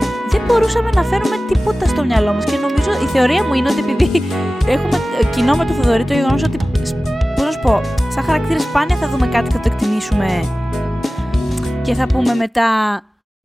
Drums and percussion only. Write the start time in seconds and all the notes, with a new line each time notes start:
0.01 snare, closed hi-hat
0.32 kick, closed hi-hat
0.48 snare
0.63 closed hi-hat
0.93 kick, closed hi-hat
1.24 snare, closed hi-hat
1.55 kick, open hi-hat
1.85 kick, closed hi-hat
2.16 kick, closed hi-hat
2.47 snare, closed hi-hat
2.77 kick, closed hi-hat
2.93 snare
3.08 closed hi-hat
3.38 closed hi-hat
3.69 snare, closed hi-hat
4.00 kick, open hi-hat
4.30 closed hi-hat
4.61 kick, closed hi-hat
4.91 snare, closed hi-hat
5.22 kick, closed hi-hat
5.38 snare
5.54 closed hi-hat
5.83 kick, closed hi-hat
6.14 high tom
6.30 mid tom
6.45 mid tom
6.60 floor tom
6.75 kick, closed hi-hat
7.06 closed hi-hat
7.21 kick
7.37 snare, closed hi-hat
7.67 kick, closed hi-hat
7.83 snare
7.98 kick, closed hi-hat
8.29 closed hi-hat
8.59 snare, closed hi-hat
8.90 kick, open hi-hat
9.20 kick, closed hi-hat
9.51 kick, closed hi-hat
9.66 kick
9.81 snare, closed hi-hat
10.12 kick, closed hi-hat
10.28 snare
10.43 closed hi-hat
10.73 closed hi-hat
11.03 snare, closed hi-hat
11.34 kick, open hi-hat
11.50 snare
11.64 closed hi-hat
11.95 closed hi-hat
12.10 kick
12.25 snare, closed hi-hat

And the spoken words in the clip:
δεν μπορούσαμε να φέρουμε τίποτα στο μυαλό μας. Και νομίζω, η θεωρία μου είναι ότι επειδή έχουμε ε, κοινό με το Θοδωρή το γεγονός ότι, σ- πώς να σου πω, σαν χαρακτήρες σπάνια θα δούμε κάτι και θα το εκτιμήσουμε και θα πούμε μετά